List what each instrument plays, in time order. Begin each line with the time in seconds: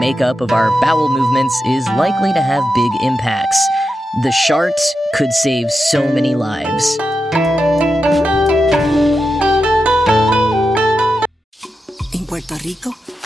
Already playing: guzheng A2 E3 A3 B3 E4, dizi A5
0.49 guzheng B2, dizi B5
1.18 dizi B5
1.50 dizi A5 B5
1.86 guzheng G3, dizi G5
2.57 dizi B5
2.91 dizi A5
3.25 dizi G5
3.88 dizi B5
3.93 dizi A5
4.27 dizi G5
4.44 dizi E5
4.60 dizi D5
4.94 dizi D5
5.11 dizi E5
5.62 dizi D5
5.78 dizi E5
5.95 guzheng D3, dizi D5
6.64 pipa A4, xiao A4, dizi A5
6.72 xiao B4
6.80 xiao A4
6.99 pipa G4, dizi G5
7.32 guzheng E3, xiao E4, pipa E4, dizi E5, high woodblock
7.52 xiao E4
7.58 pipa D4, xiao D4, dizi D5
7.81 pipa E4, dizi E5
8.03 pipa D4, xiao D4, dizi D5, high woodblock
8.21 pipa G4, xiao A4
8.26 xiao G4, dizi G5
8.49 pipa E4, dizi E5
8.71 guzheng D3, pipa D4, xiao D4, dizi D5, high woodblock
8.90 xiao E4
8.95 xiao D4, dizi D5
9.18 dizi A5
9.40 xiao G4, pipa G4, dizi G5, high woodblock
9.62 pipa A4, xiao A4, dizi A5
9.85 pipa B4, xiao B4, dizi B5
10.06 guzheng A2, pipa A4, xiao A4, dizi A5, high woodblock
10.28 xiao B4, pipa B4, dizi B5
10.49 xiao A4, dizi G5
10.54 xiao G4
10.75 pipa A4, xiao A4, dizi A5, high woodblock
10.97 pipa B4, dizi B5
11.18 xiao A4, dizi A5
11.22 pipa A4